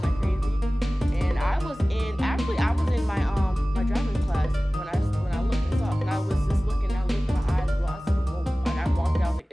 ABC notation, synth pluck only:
X:1
M:4/4
L:1/8
Q:1/4=153
K:Gphr
V:1 name="Synth pluck" clef=bass
D, G, D, B, D, D D, d | E, G, E, C E, D E, E | D, G, D, B, D, D D, d | E, A, E, B, E, C E, E |
D, G, D, B, D, D D, d | E, G, E, C E, D E, E |]